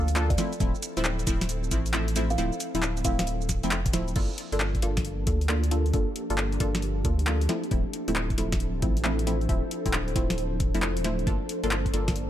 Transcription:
Already playing: D2 F3 A#3 D4 A4
0.08 closed hi-hat, shaker
0.16 A#3 D4 F4 A4, clap, shaker
0.30 D5, kick, closed hi-hat
0.38 F3 A3 C4 E4 D5, snare, open hi-hat, shaker
0.53 closed hi-hat, shaker
0.60 D1 F3 A3 C4 E4, kick, closed hi-hat, shaker
0.75 shaker
0.83 open hi-hat, shaker
0.97 D1 F3 A3 C4 E4, closed hi-hat, shaker
1.05 clap, shaker
1.19 closed hi-hat, shaker
1.27 D1 F3 A3 C4 E4, kick, open hi-hat, shaker
1.41 snare, closed hi-hat, shaker
1.49 closed hi-hat, shaker
1.64 shaker
1.71 A1 F3 A3 C4 E4, kick, open hi-hat, shaker
1.86 closed hi-hat, shaker
1.94 F3 A3 C4 E4, clap, shaker
2.08 closed hi-hat
2.16 F3 A3 C4 E4, open hi-hat, shaker
2.30 F5, closed hi-hat, shaker
2.38 D1 F3 A3 C4 E4 F5, closed hi-hat, shaker
2.53 shaker
2.60 open hi-hat, shaker
2.75 D1 F3 A3 C4 E4, closed hi-hat, shaker
2.83 clap, shaker
2.97 closed hi-hat, shaker
3.05 D1 F3 A3 C4 E4 F5, kick, open hi-hat, shaker
3.19 F5, snare, closed hi-hat, shaker
3.27 closed hi-hat, shaker
3.41 shaker
3.49 kick, snare, open hi-hat, shaker
3.63 F1 F3 A3 C4 E4, closed hi-hat, shaker
3.71 clap, shaker
3.86 D1, kick, closed hi-hat, shaker
3.93 F3 A3 C4 E4, snare, open hi-hat, shaker
4.08 closed hi-hat, shaker
4.16 G1 F3 A#3 D4 F4 A4, kick, closed hi-hat, crash
4.38 open hi-hat
4.52 G1 A#3 D4 F4 A4, closed hi-hat
4.60 G4, clap
4.75 A#3, kick, closed hi-hat
4.82 G1 A#3 D4 F4 A4, open hi-hat
4.97 kick, snare, closed hi-hat
5.05 closed hi-hat
5.27 D2 A#3 D4 F4 A4, kick, open hi-hat
5.41 closed hi-hat
5.49 A#3 D4 F4 A4, clap
5.64 closed hi-hat
5.71 A#3 D4 F4 A4, open hi-hat
5.86 closed hi-hat
5.93 G1 A#3 D4 F4 A4, kick, closed hi-hat
6.16 open hi-hat
6.30 G1 A#3 D4 F4 A4, closed hi-hat
6.38 clap
6.52 closed hi-hat
6.60 G1 A#3 D4 F4 A4, kick, open hi-hat
6.75 snare, closed hi-hat
6.82 closed hi-hat
7.05 D2 A#3 D4 F4 A4, kick, open hi-hat
7.19 closed hi-hat
7.27 A#3 D4 F4 A4, clap
7.41 closed hi-hat
7.49 F3 A3 C4 E4, snare, open hi-hat
7.64 closed hi-hat
7.71 D1 F3 A3 C4 E4, kick, closed hi-hat
7.76 A4
7.93 open hi-hat
8.08 D1 F3 A3 C4 E4, closed hi-hat
8.16 clap
8.23 C5
8.30 kick, closed hi-hat
8.38 D1 F3 A3 C4 E4, open hi-hat
8.52 kick, snare, closed hi-hat
8.60 closed hi-hat
8.82 A1 F3 A3 C4 E4, kick, open hi-hat
8.97 closed hi-hat
9.04 F3 A3 C4 E4, clap
9.19 closed hi-hat
9.27 F3 A3 C4 E4, open hi-hat
9.41 closed hi-hat
9.49 D1 F3 A3 C4 E4, kick, closed hi-hat
9.71 open hi-hat
9.86 D1 F3 A3 C4 E4, kick, closed hi-hat
9.93 clap
10.08 closed hi-hat
10.16 D1 F3 A3 C4 E4, kick, open hi-hat
10.30 snare, closed hi-hat
10.38 closed hi-hat
10.60 kick, open hi-hat
10.74 F1 F3 A3 C4 E4, closed hi-hat
10.82 clap
10.97 D1, closed hi-hat
11.04 F3 A3 C4 E4, snare, open hi-hat
11.19 closed hi-hat
11.27 G1 A#3 D4 F4 A4, kick, closed hi-hat
11.41 A#3 G4
11.49 open hi-hat
11.63 G1 A#3 D4 F4 A4, closed hi-hat
11.71 clap
11.86 kick, closed hi-hat
11.93 G1 A#3 D4 F4 A4, open hi-hat
12.08 kick, snare, closed hi-hat
12.16 closed hi-hat

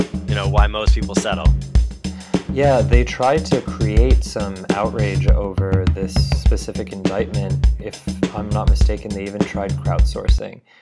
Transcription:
0.14 closed hi-hat, muted conga, high conga
0.28 open hi-hat, low conga
0.44 closed hi-hat, low conga
0.58 kick, closed hi-hat, muted conga
0.87 kick, closed hi-hat
1.02 closed hi-hat, high conga
1.16 snare, closed hi-hat, muted conga
1.32 closed hi-hat, muted conga, high conga
1.45 kick, closed hi-hat, high conga, low conga
1.61 closed hi-hat
1.75 kick, closed hi-hat, muted conga
1.91 closed hi-hat, muted conga
2.04 closed hi-hat, high conga
2.20 closed hi-hat
2.34 snare, closed hi-hat, muted conga
2.49 high conga
2.63 open hi-hat, low conga
2.79 closed hi-hat, low conga
2.93 kick, closed hi-hat, muted conga
3.09 muted conga
3.23 closed hi-hat
3.37 closed hi-hat, high conga
3.51 snare, closed hi-hat, muted conga
3.67 closed hi-hat, muted conga, high conga
3.81 closed hi-hat, high conga, low conga
3.97 kick, closed hi-hat
4.10 kick, closed hi-hat, muted conga
4.26 muted conga
4.40 closed hi-hat, high conga
4.56 closed hi-hat
4.69 snare, closed hi-hat, muted conga
4.84 closed hi-hat, high conga
4.99 open hi-hat, low conga
5.15 closed hi-hat, low conga
5.28 kick, high tom, muted conga
5.44 muted conga
5.58 mid tom
5.72 mid tom, high conga
5.87 mid tom, muted conga
6.02 high conga
6.16 floor tom, high conga, low conga
6.32 floor tom
6.46 kick, closed hi-hat, muted conga
6.62 closed hi-hat, muted conga
6.75 closed hi-hat, high conga
6.91 closed hi-hat
7.04 snare, muted conga
7.19 muted conga, high conga
7.34 closed hi-hat, low conga
7.50 closed hi-hat, low conga
7.64 kick, closed hi-hat
7.80 muted conga
7.93 closed hi-hat
8.07 closed hi-hat, high conga
8.23 snare
8.38 muted conga, high conga
8.51 closed hi-hat, high conga, low conga
8.67 kick, closed hi-hat
8.81 kick, closed hi-hat, muted conga
8.97 closed hi-hat, muted conga
9.10 closed hi-hat, high conga
9.26 closed hi-hat
9.39 snare, muted conga
9.55 high conga
9.69 closed hi-hat, low conga
9.85 closed hi-hat, low conga
9.99 kick, closed hi-hat
10.14 closed hi-hat, muted conga
10.28 kick, closed hi-hat

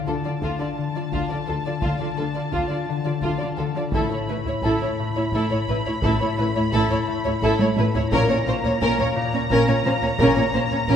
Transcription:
Already playing: D3 A3 A5
0.06 D2 D3 D4 F4 A4
0.24 D3 F4 D5
0.42 D2 D3 D4 F4, taiko
0.60 D3 F4 D5
0.78 D3
0.94 D3 F4 D5
1.12 D2 D3 D4 F4, taiko
1.29 D3 F4 D5
1.47 D2 D3 F4 A4
1.65 D3 F4 D5
1.81 D2 D3 F4, taiko
1.99 D3 F4 D5
2.16 D2 D3 D4 F4 A4
2.34 D3 F4 D5
2.52 D2 D3 D4 F4, taiko
2.68 D3 F4 D5
2.89 D3
3.04 D3 F4 D5
3.21 D2 D3 D4 F4, taiko
3.38 D3 F4 D5
3.57 D2 D3 F4 A4
3.75 D3 F4 D5
3.92 A1 A2 E4 A4 B5, taiko
4.10 A2 E4 C#5
4.28 A1 A2 A3 E4 B4
4.45 A2 E4 C#5, taiko low
4.62 A1 A2 A3 E4 A4, taiko
4.80 A2 E4 C#5, taiko low
4.99 A2
5.15 A2 E4 C#5, taiko low
5.32 A1 A2 A3 E4 A4, taiko
5.50 A2 E4 C#5
5.68 A1 A2 E4 B4
5.85 A2 E4 C#5, taiko low
6.02 A1 A2 E4 A4, taiko
6.21 A2 E4 C#5
6.38 A1 A2 A3 E4 B4
6.54 A2 E4 C#5, taiko low
6.72 A1 A2 A3 E4 A4, taiko
6.90 A2 E4 C#5, taiko low
7.07 A2
7.24 A2 E4 C#5, taiko low
7.42 A1 A2 A3 E4 A4, taiko
7.59 A2 E4 C#5, taiko high
7.77 A1 A2 E4 B4, taiko high
7.94 A2 E4 C#5, taiko low
8.11 A#1 A#2 C#4 A#4 A#5, taiko
8.29 A#2 C#4 C#5
8.46 A#1 A#2 A#3 C#4 C5
8.64 A#2 C#4 C#5, taiko low
8.81 A#1 A#2 A#3 C#4 A#4, taiko
8.99 A#2 C#4 C#5, taiko low
9.15 A#2
9.33 A#2 C#4 C#5, taiko low
9.50 A#1 A#2 A#3 C#4 A#4, taiko
9.68 A#2 C#4 C#5
9.85 A#1 A#2 C#4 C5
10.02 A#2 C#4 C#5, taiko low
10.18 A#1 A#2 C#4 A#4, taiko
10.36 A#2 C#4 C#5
10.53 A#1 A#2 A#3 C#4 C5
10.71 A#2 C#4 C#5, taiko low
10.88 A#1 A#2 A#3 C#4 A#4, taiko

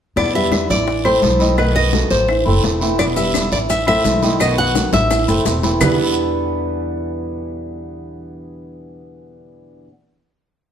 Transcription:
0.16 E2 B2 D3 G3 B3 E4 D5, high bongo, high conga, long guiro, claves
0.34 G3 G4 B4 E5, high bongo, high conga
0.51 D3 G3 B3 E4, high bongo, high conga, short guiro, claves
0.69 A1 E3 E4 D5 E5, high conga, short guiro
0.87 muted steel-string acoustic guitar stroke, high bongo, high conga, long guiro
1.04 A3 C4 E4 A4 C5, high bongo, high conga, claves
1.22 B1 E3 A3 C4 E4, high bongo, low bongo, high conga, short guiro
1.39 D#3 A3 C4 D#4 E4 D#5, high bongo, high conga, short guiro
1.57 B2 D#3 A3 B3 D#4 F#4 B4 D#5, high bongo, high conga, long guiro, claves
1.75 D#5, high bongo, high conga
1.92 D#3 F#3 A3 B3 F#4 A4, high bongo, high conga, short guiro
2.10 A1 C5, short guiro
2.28 E3 E4 E5, muted steel-string acoustic guitar stroke, high bongo, high conga, long guiro, claves
2.45 F#1 A3 C4 E4 A4 C5, high bongo, high conga
2.63 E1 E3 A3 C4 E4, high bongo, low bongo, high conga, short guiro
2.81 E3 A3 C4 E4 E5, high bongo, high conga, short guiro
2.98 B2 D3 G3 B3 E4 D5, high bongo, high conga, long guiro, claves, maracas
3.16 G3 G4 B4 E5, high bongo, high conga, maracas
3.34 D3 G3 B3 E4, high bongo, high conga, short guiro, claves, maracas
3.52 A1 E3 E4 D5 E5, high conga, short guiro, maracas
3.69 E5, muted steel-string acoustic guitar stroke, high bongo, high conga, long guiro, maracas
3.86 A3 C4 E4 A4 C5 E5, high bongo, high conga, claves
4.04 B1 E3 A3 C4 E4, high bongo, low bongo, high conga, short guiro, maracas
4.22 D#3 A3 C4 D#4 E4 D#5, high bongo, high conga, short guiro, maracas
4.40 B2 D#3 A3 B3 D#4 F#4 D#5, high bongo, high conga, long guiro, claves, maracas
4.58 F#5, high bongo, high conga
4.75 D#3 F#3 A3 B3 F#4 A4, high bongo, high conga, short guiro, maracas
4.93 A1 E5, high bongo, short guiro, maracas
5.11 E3 E4 E5, muted steel-string acoustic guitar stroke, high bongo, high conga, long guiro, claves, maracas
5.28 F#1 A3 C4 E4 A4 C5, low bongo, high conga, maracas
5.45 E1 E3 A3 C4 E4, low bongo, short guiro, maracas
5.63 E3 A3 C4 E4 E5, low bongo, high conga, short guiro, maracas
5.80 E2 B2 D3 E3 G3 B3 D4 E4 G4 B4, low bongo, low conga, long guiro, claves, maracas

